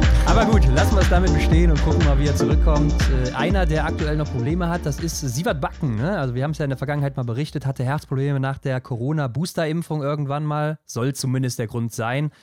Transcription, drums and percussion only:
0.03 kick, clap, closed hi-hat, maracas
0.16 closed hi-hat, low conga
0.27 open hi-hat, high bongo, high conga, maracas
0.41 closed hi-hat, maracas
0.53 kick, closed hi-hat, maracas
0.66 closed hi-hat
0.77 clap, open hi-hat, high bongo, high conga, maracas
0.91 closed hi-hat, maracas
1.02 kick, clap, closed hi-hat, maracas
1.16 kick, closed hi-hat, high conga
1.27 open hi-hat, maracas
1.41 closed hi-hat, high bongo, maracas
1.52 kick, high conga, maracas
1.77 clap, low conga, maracas
1.90 high conga, maracas
2.01 kick, clap, maracas
2.15 low conga
2.26 high conga, maracas
2.39 maracas
2.51 kick, maracas
2.76 high conga, low conga, maracas
2.89 maracas
3.01 kick, clap, maracas
3.14 high conga
3.25 maracas
3.39 maracas
3.50 kick, high conga, maracas
3.75 low conga, maracas
3.88 high conga, maracas
4.00 kick, clap, maracas
4.14 low conga
4.24 high conga, maracas
4.39 maracas
4.49 kick, maracas
4.74 clap, high conga, maracas
4.88 maracas
4.99 kick, clap, maracas
5.13 kick, high conga
5.24 maracas
5.38 maracas
5.49 kick, high conga, maracas
5.73 clap, low conga, maracas
5.86 high conga, maracas
5.98 kick, clap, maracas
6.11 low conga
6.22 high conga, maracas
6.37 maracas
6.48 kick, maracas
6.72 high conga, low conga, maracas
6.86 maracas
6.97 kick, clap, maracas
7.12 high conga
7.22 maracas
7.35 maracas
7.46 kick, high conga, maracas
7.72 low conga, maracas
7.84 high conga, maracas
7.95 kick, clap, maracas
8.10 low conga
8.21 high conga, maracas
8.35 maracas
8.46 kick, maracas
8.71 clap, high conga, maracas
8.85 maracas
8.96 kick, clap, maracas
9.09 kick, high conga
9.21 maracas
9.34 maracas

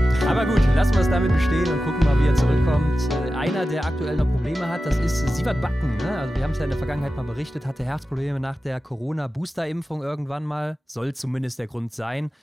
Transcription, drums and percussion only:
0.21 closed hi-hat
0.57 snare
0.93 closed hi-hat, mid tom
1.29 kick
1.65 closed hi-hat
2.02 snare
2.38 closed hi-hat
2.58 mid tom
2.74 kick
3.11 closed hi-hat
3.47 snare
3.83 closed hi-hat, mid tom
4.19 kick
4.55 closed hi-hat
4.91 snare
5.27 closed hi-hat
5.63 kick
6.00 closed hi-hat
6.36 snare
6.72 closed hi-hat, mid tom
7.08 kick
7.44 closed hi-hat
7.81 snare
8.17 closed hi-hat
8.36 mid tom
8.53 kick
8.89 closed hi-hat
9.25 snare
9.61 closed hi-hat, mid tom

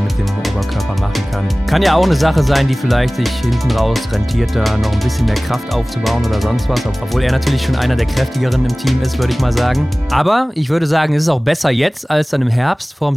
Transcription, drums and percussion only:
0.10 kick, closed hi-hat
0.27 closed hi-hat
0.45 snare, closed hi-hat
0.63 closed hi-hat
0.72 snare
0.80 closed hi-hat
0.98 kick, closed hi-hat
1.15 snare, closed hi-hat
1.24 kick
1.33 closed hi-hat
1.50 kick, closed hi-hat
1.68 closed hi-hat
1.85 snare, closed hi-hat
2.03 snare, closed hi-hat
2.12 snare
2.20 snare, closed hi-hat
2.38 kick, closed hi-hat
2.47 snare
2.55 snare, closed hi-hat
2.73 closed hi-hat
2.90 kick, closed hi-hat
3.08 closed hi-hat
3.26 snare, closed hi-hat
3.43 closed hi-hat
3.52 snare
3.61 closed hi-hat
3.70 snare
3.78 kick, closed hi-hat
3.96 snare, closed hi-hat
4.05 kick
4.13 closed hi-hat
4.31 kick, closed hi-hat
4.49 closed hi-hat
4.66 snare, closed hi-hat
4.84 snare, closed hi-hat
4.93 snare
5.01 snare, closed hi-hat
5.19 kick, closed hi-hat
5.28 snare
5.36 snare, closed hi-hat
5.54 closed hi-hat
5.71 kick, closed hi-hat
5.89 closed hi-hat
6.06 snare, closed hi-hat
6.24 closed hi-hat
6.33 snare
6.41 closed hi-hat
6.59 kick, closed hi-hat
6.77 snare, closed hi-hat
6.85 kick
6.94 closed hi-hat
7.12 kick, closed hi-hat
7.29 closed hi-hat
7.47 snare, closed hi-hat
7.64 snare, closed hi-hat
7.73 snare
7.82 snare, closed hi-hat
7.99 kick, closed hi-hat
8.08 snare
8.17 snare, closed hi-hat
8.34 closed hi-hat
8.52 kick, closed hi-hat
8.70 closed hi-hat
8.87 snare, closed hi-hat
9.05 closed hi-hat
9.14 snare
9.22 closed hi-hat
9.31 snare
9.40 kick, closed hi-hat
9.57 snare, closed hi-hat
9.66 kick
9.75 closed hi-hat
9.92 kick, closed hi-hat
10.10 closed hi-hat

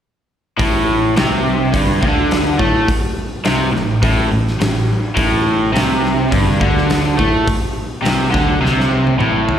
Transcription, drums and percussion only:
0.59 kick, open hi-hat
1.16 snare, open hi-hat
1.74 kick, open hi-hat
2.03 kick
2.31 snare, open hi-hat
2.59 kick
2.88 kick, open hi-hat
3.45 snare, open hi-hat
3.75 snare
4.03 kick, open hi-hat
4.47 snare
4.61 snare, open hi-hat
5.17 kick, open hi-hat
5.76 snare, open hi-hat
6.05 snare
6.32 kick, open hi-hat
6.61 kick
6.77 snare
6.90 snare, open hi-hat
7.19 kick
7.47 kick, open hi-hat
8.05 snare, open hi-hat
8.34 kick, snare
8.65 snare
8.80 snare
9.07 high tom
9.20 mid tom
9.49 floor tom

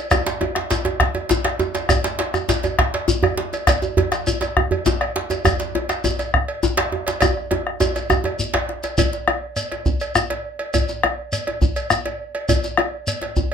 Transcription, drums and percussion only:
0.11 bombo rim, bombo low, cowbell, djembe tone, djembe bass, shekere
0.26 djembe slap, shekere
0.41 cowbell, djembe slap, djembe tone
0.55 bombo rim, djembe slap
0.71 cowbell, djembe slap, djembe bass, shekere
0.85 bombo rim, cowbell, djembe slap, djembe tone
1.00 bombo rim, bombo low, djembe slap
1.15 cowbell, djembe slap, djembe tone
1.29 djembe slap, shekere
1.31 djembe slap, djembe tone, djembe bass
1.44 bombo rim, cowbell, djembe slap
1.59 djembe slap, djembe tone, shekere
1.75 cowbell, djembe slap, shekere
1.89 bombo rim, bombo low, cowbell, djembe slap, djembe tone, djembe bass, shekere
2.04 djembe slap, shekere
2.19 cowbell, djembe slap
2.34 bombo rim, djembe slap, djembe tone, shekere
2.49 cowbell, djembe slap, djembe bass, shekere
2.63 bombo rim, cowbell, djembe slap, djembe tone, shekere
2.79 bombo rim, bombo low, djembe slap
2.94 cowbell, djembe slap
3.08 djembe slap, djembe tone, djembe bass, shekere
3.23 bombo rim, cowbell, djembe slap, djembe bass
3.37 bombo rim, djembe slap
3.53 cowbell, djembe slap, shekere
3.67 bombo rim, bombo low, cowbell, djembe slap, djembe bass, shekere
3.82 djembe tone, shekere
3.97 cowbell, djembe slap, djembe tone, djembe bass
4.12 bombo rim, djembe slap, shekere
4.27 cowbell, djembe bass, shekere
4.41 bombo rim, cowbell, djembe slap, shekere
4.57 bombo rim, bombo low, djembe tone
4.71 cowbell, djembe bass
4.86 djembe slap, djembe tone, djembe bass, shekere
5.01 bombo rim, cowbell, djembe slap
5.16 bombo rim, djembe slap
5.30 cowbell, djembe slap, djembe tone, shekere
5.45 bombo rim, bombo low, cowbell, djembe slap, djembe bass, shekere
5.60 djembe slap, shekere
5.75 cowbell, djembe slap, djembe tone
5.89 bombo rim, djembe slap, shekere
6.04 cowbell, djembe tone, djembe bass, shekere
6.19 bombo rim, cowbell, djembe slap, shekere
6.34 bombo rim, bombo low, djembe slap
6.48 cowbell
6.63 djembe slap, djembe tone, djembe bass, shekere
6.77 bombo rim, cowbell, djembe slap
6.92 bombo rim, djembe slap, djembe tone
7.07 cowbell, djembe slap, shekere
7.21 bombo rim, bombo low, cowbell, djembe tone, djembe bass, shekere
7.37 bombo rim
7.51 bombo rim, cowbell, djembe slap, djembe tone
7.67 bombo rim, djembe slap
7.80 cowbell, djembe slap, djembe tone, djembe bass, shekere
7.96 cowbell, djembe slap, shekere
8.10 bombo rim, bombo low, djembe tone, shekere
8.24 bombo rim, cowbell, djembe tone
8.39 djembe bass, shekere
8.54 bombo rim, cowbell, djembe slap, djembe bass
8.69 bombo rim, djembe slap
8.83 cowbell, djembe slap, shekere
8.98 bombo rim, bombo low, cowbell, djembe bass, shekere
9.12 djembe slap, shekere
9.28 bombo rim, cowbell, djembe slap, djembe tone
9.56 cowbell, shekere
9.72 cowbell, djembe slap
9.86 bombo low, djembe slap, djembe bass, shekere
10.00 cowbell, shekere
10.15 bombo rim, djembe slap, djembe tone, shekere
10.30 cowbell, djembe slap
10.59 cowbell, djembe slap
10.74 bombo rim, bombo low, cowbell, djembe bass, shekere
10.89 djembe slap, shekere
11.03 bombo rim, cowbell, djembe slap, djembe tone
11.32 cowbell, shekere
11.47 cowbell, djembe slap
11.62 bombo low, djembe slap, djembe bass, shekere
11.76 cowbell, shekere
11.90 bombo rim, djembe slap, djembe tone, shekere
12.05 cowbell, djembe slap
12.35 cowbell, djembe slap
12.49 bombo rim, bombo low, cowbell, djembe bass, shekere
12.64 djembe slap, shekere
12.77 bombo rim, cowbell, djembe slap, djembe tone
13.07 cowbell, shekere
13.22 cowbell, djembe slap
13.36 bombo low, djembe slap, djembe bass, shekere

